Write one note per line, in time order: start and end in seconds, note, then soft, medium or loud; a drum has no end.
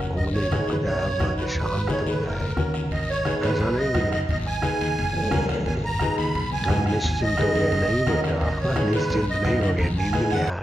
0.00 0.10 F#1 medium
0.00 bombo rim medium
0.00 short guiro medium
0.17 0.58 G#1 loud
0.17 0.25 D#5 medium
0.17 bombo low medium
0.17 long guiro medium
0.34 0.69 C#5 medium
0.51 0.75 D#4 medium
0.51 0.76 G#4 medium
0.51 0.76 B4 medium
0.51 bombo rim medium
0.51 high conga medium
0.51 short guiro medium
0.68 0.82 D#2 medium
0.68 0.76 B4 medium
0.68 short guiro medium
0.85 1.13 B1 medium
0.85 1.33 C#5 loud
0.85 long guiro medium
1.03 high conga medium
1.19 1.48 A#1 medium
1.19 1.44 D#4 medium
1.19 1.44 F#4 medium
1.19 1.44 B4 medium
1.19 bombo low medium
1.19 bombo rim medium
1.19 high conga medium
1.19 short guiro medium
1.37 1.53 B4 medium
1.37 short guiro medium
1.54 1.96 G#1 medium
1.54 1.91 B4 medium
1.54 bombo low medium
1.54 long guiro medium
1.87 2.12 D#4 medium
1.87 2.12 G#4 medium
1.87 2.13 B4 medium
1.87 2.07 C#5 medium
1.87 bombo rim medium
1.87 high conga medium
1.87 short guiro medium
2.06 2.20 D#2 medium
2.06 2.25 B4 medium
2.06 short guiro medium
2.24 2.51 F#1 medium
2.24 2.72 A#4 medium
2.24 long guiro medium
2.40 high conga medium
2.57 2.85 D#2 medium
2.57 2.81 C#4 medium
2.57 2.81 F#4 medium
2.57 2.82 A#4 medium
2.57 bombo low medium
2.57 bombo rim medium
2.57 high conga medium
2.57 short guiro medium
2.74 bombo rim medium
2.74 short guiro medium
2.91 3.33 G#1 medium
2.91 3.10 D#5 medium
2.91 bombo low medium
2.91 high timbale medium
2.91 long guiro medium
3.10 3.45 C#5 medium
3.25 3.50 D#4 medium
3.25 3.50 G#4 medium
3.25 3.50 B4 medium
3.25 bombo rim medium
3.25 high conga medium
3.25 high timbale medium
3.25 short guiro medium
3.43 3.57 D#2 medium
3.43 3.79 B4 medium
3.43 high timbale medium
3.43 short guiro medium
3.60 3.88 B1 medium
3.60 low conga medium
3.60 high timbale medium
3.60 long guiro medium
3.78 4.10 D#5 medium
3.94 4.22 F#2 medium
3.94 4.18 D#4 medium
3.94 4.19 F#4 medium
3.94 4.19 B4 medium
3.94 bombo low medium
3.94 bombo rim medium
3.94 high conga medium
3.94 high timbale medium
3.94 short guiro medium
4.12 4.21 D#5 medium
4.12 bombo rim medium
4.12 high timbale medium
4.12 short guiro medium
4.29 4.70 G#1 loud
4.29 4.38 D#5 medium
4.29 bombo low medium
4.29 low conga medium
4.29 high timbale medium
4.29 long guiro medium
4.47 5.46 G#5 loud
4.62 4.87 D#4 medium
4.62 4.87 G#4 medium
4.62 4.87 B4 medium
4.62 bombo rim medium
4.62 high conga medium
4.62 high timbale medium
4.62 short guiro medium
4.81 4.95 D#2 medium
4.81 high timbale medium
4.81 short guiro medium
4.98 5.26 F#1 medium
4.98 low conga medium
4.98 high timbale medium
4.98 long guiro medium
5.31 5.60 C#2 medium
5.31 5.56 C#4 medium
5.31 5.56 F#4 medium
5.31 5.56 A#4 medium
5.31 bombo low medium
5.31 bombo rim medium
5.31 high conga medium
5.31 low conga medium
5.31 high timbale medium
5.31 low timbale medium
5.31 short guiro medium
5.49 bombo rim medium
5.49 high timbale medium
5.49 short guiro medium
5.66 6.08 G#1 medium
5.66 5.74 G#5 medium
5.66 bombo low medium
5.66 high timbale medium
5.66 long guiro medium
5.85 6.16 A#5 loud
5.99 6.25 D#4 medium
5.99 6.25 G#4 medium
5.99 6.26 B4 medium
5.99 bombo rim medium
5.99 high conga medium
5.99 high timbale medium
5.99 short guiro medium
6.18 6.32 D#2 medium
6.18 6.50 B5 loud
6.18 high timbale medium
6.18 short guiro medium
6.35 6.62 B1 medium
6.35 low conga medium
6.35 high timbale medium
6.35 long guiro medium
6.53 6.85 G#5 loud
6.53 high conga medium
6.68 6.97 F#2 medium
6.68 6.94 D#4 medium
6.68 6.94 F#4 medium
6.68 6.94 B4 medium
6.68 bombo low medium
6.68 bombo rim medium
6.68 high conga medium
6.68 high timbale medium
6.68 low timbale medium
6.68 short guiro medium
6.86 7.04 G#5 medium
6.86 bombo rim medium
6.86 high timbale medium
6.86 short guiro medium
7.03 7.45 G#1 medium
7.03 7.21 G#5 medium
7.03 bombo low medium
7.03 low conga medium
7.03 high timbale medium
7.03 long guiro medium
7.22 8.21 D#5 loud
7.37 7.62 D#4 medium
7.37 7.63 G#4 medium
7.37 7.63 B4 medium
7.37 bombo rim medium
7.37 high conga medium
7.37 high timbale medium
7.37 short guiro medium
7.55 7.69 D#2 medium
7.55 high timbale medium
7.55 short guiro medium
7.72 8.00 F#1 medium
7.72 low conga medium
7.72 high timbale medium
7.72 long guiro medium
8.06 8.34 D#2 medium
8.06 8.32 C#4 medium
8.06 8.32 F#4 medium
8.06 8.32 A#4 medium
8.06 bombo low medium
8.06 bombo rim medium
8.06 high conga medium
8.06 high timbale medium
8.06 low timbale medium
8.06 short guiro medium
8.24 bombo rim medium
8.24 high timbale medium
8.24 short guiro medium
8.41 8.83 G#1 medium
8.41 8.58 D#5 medium
8.41 bombo low medium
8.41 high timbale medium
8.41 long guiro medium
8.60 8.91 C#5 medium
8.75 9.00 D#4 medium
8.75 9.00 G#4 medium
8.75 9.00 B4 medium
8.75 bombo rim medium
8.75 high conga medium
8.75 high timbale medium
8.75 short guiro medium
8.93 9.08 D#2 medium
8.93 9.26 B4 loud
8.93 high timbale medium
8.93 short guiro medium
9.10 9.39 B1 medium
9.10 low conga medium
9.10 high timbale medium
9.10 long guiro medium
9.29 9.60 D#5 loud
9.44 9.72 F#2 medium
9.44 9.69 D#4 medium
9.44 9.69 F#4 medium
9.44 9.70 B4 medium
9.44 bombo low medium
9.44 bombo rim medium
9.44 high conga medium
9.44 high timbale medium
9.44 short guiro medium
9.61 9.71 D#5 medium
9.61 bombo rim medium
9.61 high timbale medium
9.61 short guiro medium
9.79 10.20 G#1 loud
9.79 9.89 A#5 medium
9.79 bombo low medium
9.79 low conga medium
9.79 high timbale medium
9.79 long guiro medium
9.98 10.33 G#5 medium
10.13 10.38 D#4 medium
10.13 10.38 G#4 medium
10.13 10.38 B4 medium
10.13 bombo rim medium
10.13 high conga medium
10.13 high timbale medium
10.13 short guiro medium
10.30 10.45 D#2 medium
10.30 10.50 F#5 medium
10.30 high timbale medium
10.30 short guiro medium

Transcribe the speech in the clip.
उंगली रुक जाए और मन शांत हो जाए, ऐसा नहीं कि हम निश्चिंत हो गए, नहीं बेटा, निश्चिंत नहीं हो गए, नींद में आ